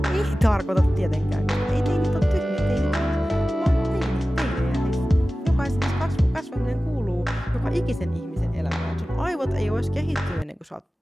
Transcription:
Already playing: C#2 F#3 C#4 E4 F#4 A4
0.05 clap, closed hi-hat, cabasa
0.24 cabasa
0.41 F#1, kick, closed hi-hat
0.60 closed hi-hat, cabasa
0.76 G1 G3 D4 F#4 G4 A4 B4 F#5, kick, closed hi-hat, cabasa
0.96 cabasa
1.13 closed hi-hat
1.32 closed hi-hat, cabasa
1.49 B3, clap, closed hi-hat, cabasa
1.68 G1, cabasa
1.84 D4 F#4 G4 A4, closed hi-hat
2.04 closed hi-hat, cabasa
2.22 D2 D4, kick, closed hi-hat, cabasa
2.40 cabasa
2.58 G1, closed hi-hat
2.77 D2, closed hi-hat, cabasa
2.94 E4, clap, closed hi-hat, cabasa
3.13 cabasa
3.30 G1 D4 E4 F#4 G4 A4, closed hi-hat
3.49 closed hi-hat, cabasa
3.65 B1 A3 B3 C#4 E4 F#4 A4, kick, closed hi-hat, cabasa
3.85 closed hi-hat, cabasa
4.02 clap, closed hi-hat
4.21 closed hi-hat, cabasa
4.38 clap, closed hi-hat, cabasa
4.57 B1, cabasa
4.73 C#4 E4 F#4 A4, closed hi-hat
4.93 closed hi-hat, cabasa
5.11 F#1, kick, closed hi-hat, cabasa
5.29 closed hi-hat, cabasa
5.47 B1, kick, closed hi-hat
5.65 F#1, closed hi-hat, cabasa
5.83 clap, closed hi-hat, cabasa
6.01 closed hi-hat, cabasa
6.19 B1, kick, closed hi-hat
6.38 closed hi-hat, cabasa
6.54 A1 G3 A3 C#4 F#4 G4 B4
7.27 clap
7.47 A1
7.62 C#4 F#4 G4 B4
8.00 E2
8.36 A1
8.55 E2
8.72 clap
9.08 A1 C#4 F#4 G4 B4
9.44 F#1 F#3 C#4 E4 F#4 A4
10.17 clap
10.36 F#1

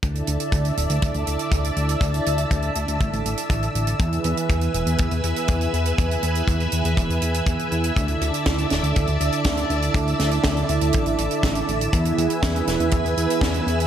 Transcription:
0.03 D2 D3 D4 E4 A4 D5 E5 A5 E6, kick, closed hi-hat
0.15 closed hi-hat
0.27 D2, closed hi-hat
0.40 closed hi-hat
0.52 D2, kick, closed hi-hat
0.65 closed hi-hat
0.77 D1 D3 D4 E4 A4 E5, closed hi-hat
0.90 D2, closed hi-hat
1.02 D2, kick, closed hi-hat
1.14 D2, closed hi-hat
1.27 D2 D3 D4 E4 A4 E5, closed hi-hat
1.39 closed hi-hat
1.52 D2, kick, closed hi-hat
1.64 closed hi-hat
1.77 D2, closed hi-hat
1.89 closed hi-hat
2.01 D2 D3 D4 E4 A4 E5, kick, closed hi-hat
2.14 closed hi-hat
2.26 D2, closed hi-hat
2.38 closed hi-hat
2.51 D2, kick, closed hi-hat
2.62 closed hi-hat
2.75 D2 D3 D4 E4 A4 E5, closed hi-hat
2.88 D2, closed hi-hat
3.00 A1, kick, closed hi-hat
3.13 A1, closed hi-hat
3.25 A1, closed hi-hat
3.37 closed hi-hat
3.50 A1, kick, closed hi-hat
3.63 closed hi-hat
3.75 A1, closed hi-hat
3.87 closed hi-hat
4.00 E2 E3 B3 E4 G#4 B4 E5 G#5, kick, closed hi-hat
4.13 closed hi-hat
4.24 E2, closed hi-hat
4.37 closed hi-hat
4.50 E2, kick, closed hi-hat
4.61 closed hi-hat
4.74 E1 E3 B3 E4 G#4 E5, closed hi-hat
4.87 E2, closed hi-hat
4.98 E2, kick, closed hi-hat
5.11 E2, closed hi-hat
5.24 E2 E3 B3 E4 G#4 E5, closed hi-hat
5.36 closed hi-hat
5.48 E2, kick, closed hi-hat
5.61 closed hi-hat
5.73 E2, closed hi-hat
5.86 closed hi-hat
5.98 E2 E3 B3 E4 G#4 E5, kick, closed hi-hat
6.11 closed hi-hat
6.23 E2, closed hi-hat
6.35 closed hi-hat
6.48 E2, kick, closed hi-hat
6.60 closed hi-hat
6.72 E2 E3 B3 E4 G#4 E5, closed hi-hat
6.85 E2, closed hi-hat
6.97 E1, kick, closed hi-hat
7.10 E2, closed hi-hat
7.22 E2, closed hi-hat
7.34 closed hi-hat
7.47 E2, kick, closed hi-hat
7.59 closed hi-hat
7.72 E2, closed hi-hat
7.84 closed hi-hat
7.96 D2 D3 D4 E4 A4 D5 E5 A5 E6, kick, closed hi-hat
8.08 closed hi-hat
8.21 D2, closed hi-hat
8.34 closed hi-hat
8.46 D2, kick, snare, closed hi-hat
8.58 closed hi-hat
8.70 D1 D3 D4 E4 A4 E5, snare, closed hi-hat
8.83 D2, closed hi-hat
8.96 D2, kick, closed hi-hat
9.07 D2, closed hi-hat
9.20 D2 D3 D4 E4 A4 E5, closed hi-hat
9.32 closed hi-hat
9.44 D2, kick, snare, closed hi-hat
9.57 closed hi-hat
9.70 D2, closed hi-hat
9.82 closed hi-hat
9.94 D2 D3 D4 E4 A4 E5, kick, closed hi-hat
10.08 closed hi-hat
10.20 D2, snare, closed hi-hat
10.31 closed hi-hat
10.44 D2, kick, snare, closed hi-hat
10.57 closed hi-hat
10.69 D2 D3 D4 E4 A4 E5, closed hi-hat
10.81 D2, closed hi-hat
10.93 A1, kick, closed hi-hat
11.06 A1, closed hi-hat
11.18 A1, closed hi-hat
11.31 closed hi-hat
11.43 A1, kick, snare, closed hi-hat
11.55 closed hi-hat
11.68 A1, closed hi-hat
11.81 closed hi-hat
11.93 E2 E3 B3 E4 G#4 B4 E5 G#5, kick, closed hi-hat
12.05 closed hi-hat
12.18 E2, closed hi-hat
12.30 closed hi-hat
12.43 E2, kick, snare, closed hi-hat
12.56 closed hi-hat
12.67 E1 E3 B3 E4 G#4 E5, snare, closed hi-hat
12.80 E2, closed hi-hat
12.91 E2, kick, closed hi-hat
13.05 E2, closed hi-hat
13.17 E2 E3 B3 E4 G#4 E5, closed hi-hat
13.30 closed hi-hat
13.41 E2, kick, snare, closed hi-hat
13.54 closed hi-hat
13.67 E2, closed hi-hat
13.80 closed hi-hat

